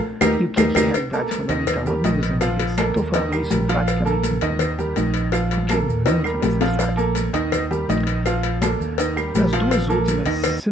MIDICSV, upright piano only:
0, 0, Header, 1, 2, 480
1, 0, Start_track
1, 0, Tempo, 365186
1, 1242, Time_signature, 4, 2, 24, 8
1, 13933, End_track
2, 0, Start_track
2, 0, Title_t, "Upright piano"
2, 0, Program_c, 0, 0
2, 280, Note_on_c, 0, 63, 102
2, 280, Note_on_c, 0, 67, 108
2, 280, Note_on_c, 0, 70, 102
2, 433, Note_off_c, 0, 63, 0
2, 434, Note_off_c, 0, 67, 0
2, 434, Note_off_c, 0, 70, 0
2, 753, Note_on_c, 0, 67, 87
2, 755, Note_on_c, 0, 63, 94
2, 757, Note_on_c, 0, 70, 89
2, 910, Note_off_c, 0, 67, 0
2, 911, Note_off_c, 0, 63, 0
2, 912, Note_off_c, 0, 70, 0
2, 996, Note_on_c, 0, 67, 106
2, 999, Note_on_c, 0, 70, 105
2, 1003, Note_on_c, 0, 63, 108
2, 1152, Note_off_c, 0, 67, 0
2, 1154, Note_off_c, 0, 70, 0
2, 1156, Note_off_c, 0, 63, 0
2, 1482, Note_on_c, 0, 58, 77
2, 1489, Note_on_c, 0, 69, 82
2, 1490, Note_on_c, 0, 70, 75
2, 1877, Note_off_c, 0, 58, 0
2, 1881, Note_off_c, 0, 69, 0
2, 1881, Note_off_c, 0, 70, 0
2, 1960, Note_on_c, 0, 51, 86
2, 1967, Note_on_c, 0, 63, 91
2, 1971, Note_on_c, 0, 75, 88
2, 2356, Note_off_c, 0, 51, 0
2, 2360, Note_off_c, 0, 63, 0
2, 2363, Note_off_c, 0, 75, 0
2, 2449, Note_on_c, 0, 55, 71
2, 2455, Note_on_c, 0, 70, 84
2, 2458, Note_on_c, 0, 67, 83
2, 2645, Note_off_c, 0, 55, 0
2, 2648, Note_off_c, 0, 70, 0
2, 2650, Note_off_c, 0, 67, 0
2, 2690, Note_on_c, 0, 51, 80
2, 2690, Note_on_c, 0, 63, 74
2, 2697, Note_on_c, 0, 75, 82
2, 3082, Note_off_c, 0, 51, 0
2, 3082, Note_off_c, 0, 63, 0
2, 3086, Note_off_c, 0, 75, 0
2, 3164, Note_on_c, 0, 53, 95
2, 3174, Note_on_c, 0, 65, 93
2, 3178, Note_on_c, 0, 77, 85
2, 3559, Note_off_c, 0, 53, 0
2, 3565, Note_off_c, 0, 65, 0
2, 3568, Note_off_c, 0, 77, 0
2, 3644, Note_on_c, 0, 58, 74
2, 3652, Note_on_c, 0, 69, 75
2, 3654, Note_on_c, 0, 70, 79
2, 4040, Note_off_c, 0, 58, 0
2, 4044, Note_off_c, 0, 69, 0
2, 4045, Note_off_c, 0, 70, 0
2, 4137, Note_on_c, 0, 51, 91
2, 4145, Note_on_c, 0, 63, 84
2, 4147, Note_on_c, 0, 75, 88
2, 4330, Note_off_c, 0, 51, 0
2, 4335, Note_off_c, 0, 63, 0
2, 4336, Note_off_c, 0, 75, 0
2, 4375, Note_on_c, 0, 67, 82
2, 4377, Note_on_c, 0, 55, 69
2, 4385, Note_on_c, 0, 70, 82
2, 4569, Note_off_c, 0, 67, 0
2, 4571, Note_off_c, 0, 55, 0
2, 4575, Note_off_c, 0, 70, 0
2, 4605, Note_on_c, 0, 67, 67
2, 4607, Note_on_c, 0, 55, 67
2, 4612, Note_on_c, 0, 70, 70
2, 4804, Note_off_c, 0, 55, 0
2, 4804, Note_off_c, 0, 67, 0
2, 4808, Note_off_c, 0, 70, 0
2, 4845, Note_on_c, 0, 53, 90
2, 4853, Note_on_c, 0, 65, 101
2, 4855, Note_on_c, 0, 77, 91
2, 5241, Note_off_c, 0, 53, 0
2, 5245, Note_off_c, 0, 65, 0
2, 5246, Note_off_c, 0, 77, 0
2, 5320, Note_on_c, 0, 58, 78
2, 5330, Note_on_c, 0, 69, 84
2, 5331, Note_on_c, 0, 70, 84
2, 5718, Note_off_c, 0, 58, 0
2, 5723, Note_off_c, 0, 69, 0
2, 5724, Note_off_c, 0, 70, 0
2, 5807, Note_on_c, 0, 51, 88
2, 5814, Note_on_c, 0, 63, 82
2, 5814, Note_on_c, 0, 75, 91
2, 6202, Note_off_c, 0, 51, 0
2, 6205, Note_off_c, 0, 75, 0
2, 6206, Note_off_c, 0, 63, 0
2, 6285, Note_on_c, 0, 55, 69
2, 6291, Note_on_c, 0, 67, 84
2, 6297, Note_on_c, 0, 70, 77
2, 6483, Note_off_c, 0, 55, 0
2, 6487, Note_off_c, 0, 67, 0
2, 6491, Note_off_c, 0, 70, 0
2, 6521, Note_on_c, 0, 51, 82
2, 6531, Note_on_c, 0, 63, 75
2, 6533, Note_on_c, 0, 75, 80
2, 6918, Note_off_c, 0, 51, 0
2, 6923, Note_off_c, 0, 63, 0
2, 6925, Note_off_c, 0, 75, 0
2, 7004, Note_on_c, 0, 65, 85
2, 7005, Note_on_c, 0, 53, 82
2, 7009, Note_on_c, 0, 77, 77
2, 7399, Note_off_c, 0, 65, 0
2, 7400, Note_off_c, 0, 53, 0
2, 7402, Note_off_c, 0, 77, 0
2, 7492, Note_on_c, 0, 58, 70
2, 7497, Note_on_c, 0, 70, 77
2, 7500, Note_on_c, 0, 69, 77
2, 7884, Note_off_c, 0, 58, 0
2, 7887, Note_off_c, 0, 70, 0
2, 7888, Note_off_c, 0, 69, 0
2, 7964, Note_on_c, 0, 51, 90
2, 7973, Note_on_c, 0, 63, 89
2, 7977, Note_on_c, 0, 75, 86
2, 8162, Note_off_c, 0, 51, 0
2, 8168, Note_off_c, 0, 63, 0
2, 8170, Note_off_c, 0, 75, 0
2, 8206, Note_on_c, 0, 55, 83
2, 8210, Note_on_c, 0, 67, 68
2, 8215, Note_on_c, 0, 70, 85
2, 8404, Note_off_c, 0, 55, 0
2, 8406, Note_off_c, 0, 67, 0
2, 8409, Note_off_c, 0, 70, 0
2, 8446, Note_on_c, 0, 55, 69
2, 8454, Note_on_c, 0, 67, 78
2, 8457, Note_on_c, 0, 70, 62
2, 8643, Note_off_c, 0, 55, 0
2, 8648, Note_off_c, 0, 67, 0
2, 8650, Note_off_c, 0, 70, 0
2, 8690, Note_on_c, 0, 53, 92
2, 8694, Note_on_c, 0, 65, 87
2, 8694, Note_on_c, 0, 77, 96
2, 9082, Note_off_c, 0, 53, 0
2, 9084, Note_off_c, 0, 65, 0
2, 9084, Note_off_c, 0, 77, 0
2, 9160, Note_on_c, 0, 69, 81
2, 9162, Note_on_c, 0, 58, 85
2, 9168, Note_on_c, 0, 70, 88
2, 9555, Note_off_c, 0, 69, 0
2, 9557, Note_off_c, 0, 58, 0
2, 9560, Note_off_c, 0, 70, 0
2, 9640, Note_on_c, 0, 51, 95
2, 9647, Note_on_c, 0, 75, 90
2, 9650, Note_on_c, 0, 63, 93
2, 10035, Note_off_c, 0, 51, 0
2, 10039, Note_off_c, 0, 75, 0
2, 10041, Note_off_c, 0, 63, 0
2, 10130, Note_on_c, 0, 55, 87
2, 10131, Note_on_c, 0, 67, 85
2, 10138, Note_on_c, 0, 70, 71
2, 10324, Note_off_c, 0, 55, 0
2, 10325, Note_off_c, 0, 67, 0
2, 10329, Note_off_c, 0, 70, 0
2, 10374, Note_on_c, 0, 51, 78
2, 10377, Note_on_c, 0, 63, 86
2, 10380, Note_on_c, 0, 75, 81
2, 10763, Note_off_c, 0, 51, 0
2, 10764, Note_off_c, 0, 63, 0
2, 10766, Note_off_c, 0, 75, 0
2, 10862, Note_on_c, 0, 53, 88
2, 10864, Note_on_c, 0, 65, 85
2, 10866, Note_on_c, 0, 77, 92
2, 11247, Note_off_c, 0, 53, 0
2, 11248, Note_off_c, 0, 65, 0
2, 11249, Note_off_c, 0, 77, 0
2, 11338, Note_on_c, 0, 58, 76
2, 11338, Note_on_c, 0, 69, 75
2, 11347, Note_on_c, 0, 70, 76
2, 11724, Note_off_c, 0, 58, 0
2, 11724, Note_off_c, 0, 69, 0
2, 11729, Note_off_c, 0, 70, 0
2, 11817, Note_on_c, 0, 51, 83
2, 11818, Note_on_c, 0, 63, 90
2, 11819, Note_on_c, 0, 75, 78
2, 12007, Note_off_c, 0, 51, 0
2, 12007, Note_off_c, 0, 63, 0
2, 12008, Note_off_c, 0, 75, 0
2, 12043, Note_on_c, 0, 55, 80
2, 12044, Note_on_c, 0, 67, 88
2, 12051, Note_on_c, 0, 70, 71
2, 12238, Note_off_c, 0, 55, 0
2, 12238, Note_off_c, 0, 67, 0
2, 12243, Note_off_c, 0, 70, 0
2, 12290, Note_on_c, 0, 55, 72
2, 12292, Note_on_c, 0, 67, 78
2, 12299, Note_on_c, 0, 70, 68
2, 12482, Note_off_c, 0, 55, 0
2, 12484, Note_off_c, 0, 67, 0
2, 12487, Note_off_c, 0, 70, 0
2, 12522, Note_on_c, 0, 53, 107
2, 12523, Note_on_c, 0, 65, 101
2, 12533, Note_on_c, 0, 77, 109
2, 12914, Note_off_c, 0, 53, 0
2, 12914, Note_off_c, 0, 65, 0
2, 12920, Note_off_c, 0, 77, 0
2, 13004, Note_on_c, 0, 58, 92
2, 13008, Note_on_c, 0, 69, 87
2, 13012, Note_on_c, 0, 70, 84
2, 13394, Note_off_c, 0, 58, 0
2, 13396, Note_off_c, 0, 69, 0
2, 13399, Note_off_c, 0, 70, 0
2, 13484, Note_on_c, 0, 51, 89
2, 13485, Note_on_c, 0, 63, 94
2, 13487, Note_on_c, 0, 75, 89
2, 13873, Note_off_c, 0, 51, 0
2, 13874, Note_off_c, 0, 63, 0
2, 13876, Note_off_c, 0, 75, 0
2, 13933, End_track
0, 0, End_of_file